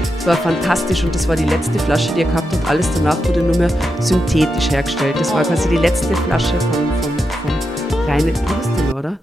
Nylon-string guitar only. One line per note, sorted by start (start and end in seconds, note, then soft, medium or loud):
0.00 0.34 F5 loud
0.34 0.63 D#5 loud
0.64 2.92 D5 medium
3.25 3.85 C5 loud
3.83 4.41 D5 medium
4.42 4.95 F5 loud
5.00 5.14 D5 loud
5.17 5.59 C5 medium
5.59 5.75 A#4 loud
5.76 5.88 D5 medium
5.88 7.04 C5 medium
7.92 8.46 A#4 loud
8.51 8.92 D5 loud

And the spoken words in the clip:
Es war fantastisch und das war die letzte Flasche, die er gehabt hat. Alles danach wurde nur mehr synthetisch hergestellt. Das oh. war quasi die letzte Flasche von, vom, vom reinen. Du hast die noch, oder?